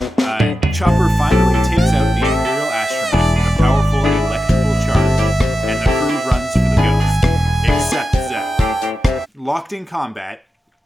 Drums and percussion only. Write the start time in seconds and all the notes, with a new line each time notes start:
0.18 snare
0.40 mid tom
0.63 floor tom
4.49 kick, closed hi-hat
4.95 kick, open hi-hat
5.18 closed hi-hat
5.40 kick, cross-stick, closed hi-hat
5.85 kick, open hi-hat
6.09 closed hi-hat
6.32 kick, closed hi-hat
6.77 kick, closed hi-hat
7.01 closed hi-hat
7.22 kick, cross-stick, closed hi-hat
7.68 kick, open hi-hat
7.91 cross-stick, closed hi-hat
8.13 kick, closed hi-hat
8.59 kick, closed hi-hat
8.82 closed hi-hat
9.05 kick, cross-stick, closed hi-hat